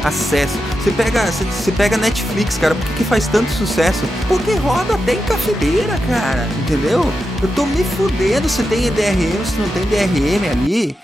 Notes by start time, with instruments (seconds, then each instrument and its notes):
0.01 picked electric bass F#1, overdriven electric guitar F#2 C#3 F#3, lead electric guitar F#4 F#5, kick, ride
0.19 picked electric bass F#1, overdriven electric guitar F#2 C#3 F#3, snare
0.37 picked electric bass F#1, overdriven electric guitar F#2 C#3 F#3, kick, ride
0.55 picked electric bass C#2, overdriven electric guitar F#2 C#3 F#3, snare
0.72 picked electric bass C#2, overdriven electric guitar F#2 C#3 F#3, kick, ride
0.90 overdriven electric guitar F#2 C#3 F#3, snare
1.07 picked electric bass C#2, overdriven electric guitar F#2 C#3 F#3, kick, snare
1.24 picked electric bass F#1, overdriven electric guitar F#2 C#3 F#3, snare
1.41 picked electric bass B1, overdriven electric guitar B2 F#3 B3, kick, crash
1.59 overdriven electric guitar B2 F#3, snare
1.76 picked electric bass B1, overdriven electric guitar B2 F#3, kick, open hi-hat
1.94 overdriven electric guitar B2 F#3 B3, snare
2.11 picked electric bass B1, overdriven electric guitar B2 F#3, kick, open hi-hat
2.28 picked electric bass B1, overdriven electric guitar B2 F#3, snare
2.46 picked electric bass B1, overdriven electric guitar B2 F#3 B3, kick, open hi-hat
2.62 picked electric bass C#2, overdriven electric guitar B2 F#3, snare
2.82 picked electric bass D2, overdriven electric guitar D3 A3 D4, kick, open hi-hat
2.97 picked electric bass D2, overdriven electric guitar D3, snare
3.01 overdriven electric guitar A3
3.17 picked electric bass D2, overdriven electric guitar D3 A3, kick, open hi-hat
3.35 overdriven electric guitar D3 A3 D4, snare
3.51 picked electric bass D2, overdriven electric guitar D3 A3, kick, open hi-hat
3.70 overdriven electric guitar D3 A3, snare
3.87 picked electric bass A#1, overdriven electric guitar D3 A3 D4, kick, open hi-hat
4.03 picked electric bass B1, overdriven electric guitar B2 F#3, snare
4.07 overdriven electric guitar B3
4.22 picked electric bass B1, overdriven electric guitar B2 F#3 B3, kick, open hi-hat
4.40 overdriven electric guitar B2 F#3, snare
4.55 picked electric bass B1, distorted electric guitar B2 B3, kick, open hi-hat
4.59 overdriven electric guitar B2 F#3
4.75 overdriven electric guitar B2 F#3 B3, snare
4.91 picked electric bass B1, overdriven electric guitar B2 F#3, kick, open hi-hat
5.09 picked electric bass B1, overdriven electric guitar B2 F#3, distorted electric guitar B3, snare
5.24 picked electric bass B1, overdriven electric guitar B2 F#3, kick, open hi-hat
5.28 overdriven electric guitar B2 F#3 B3
5.43 picked electric bass B1, overdriven electric guitar B2 F#3, snare
5.59 picked electric bass A1, overdriven electric guitar A2 E3 A3, kick, open hi-hat
5.64 overdriven electric guitar A3
5.79 picked electric bass A1, overdriven electric guitar A2 E3, snare
5.97 picked electric bass A1, overdriven electric guitar A2 E3, kick, open hi-hat
6.13 overdriven electric guitar A2 E3, distorted electric guitar A3, snare
6.18 overdriven electric guitar A3
6.30 picked electric bass A1, overdriven electric guitar A2 E3, kick, open hi-hat
6.34 overdriven electric guitar E3
6.51 overdriven electric guitar A2 E3, snare
6.67 picked electric bass A1, overdriven electric guitar A2 E3 A3, kick, open hi-hat
6.86 overdriven electric guitar A2 E3, snare
7.02 picked electric bass B1, overdriven electric guitar B2 F#3 B3, kick, open hi-hat
7.21 overdriven electric guitar B2 F#3, snare
7.38 picked electric bass B1, overdriven electric guitar B2 F#3, kick, open hi-hat
7.54 overdriven electric guitar B2 F#3, distorted electric guitar B3, snare
7.58 overdriven electric guitar B3
7.74 picked electric bass B1, overdriven electric guitar B2 F#3, kick, open hi-hat
7.91 picked electric bass B1, overdriven electric guitar B2 F#3, snare
8.09 picked electric bass B1, overdriven electric guitar B2 F#3 B3, kick, open hi-hat
8.26 picked electric bass C#2, overdriven electric guitar B2 F#3, snare
8.44 picked electric bass D2, overdriven electric guitar D3 A3 D4, kick, open hi-hat
8.61 picked electric bass D2, overdriven electric guitar D3 A3, snare
8.78 picked electric bass D2, overdriven electric guitar D3 A3, kick, open hi-hat
8.96 overdriven electric guitar D3 A3 D4, snare
9.12 picked electric bass D2, overdriven electric guitar D3, kick, open hi-hat
9.16 overdriven electric guitar D3 A3
9.31 overdriven electric guitar D3 A3, snare
9.48 picked electric bass D2, overdriven electric guitar D3 A3 D4, kick, open hi-hat
9.65 picked electric bass B1, overdriven electric guitar B2 F#3 B3, snare
9.82 picked electric bass B1, overdriven electric guitar B2 F#3 B3, kick, open hi-hat
10.01 overdriven electric guitar B2 F#3, snare
10.17 picked electric bass B1, overdriven electric guitar B2 F#3, distorted electric guitar B3, kick, open hi-hat
10.35 overdriven electric guitar B2 F#3 B3, snare
10.52 picked electric bass B1, overdriven electric guitar B2 F#3, kick, open hi-hat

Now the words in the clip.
Acesso. Você pega, você, você pega Netflix, cara, por que, que faz tanto sucesso? Porque roda até em cafeteira, cara, entendeu? Eu tô me fudendo se tem DRM, se não tem DRM ali.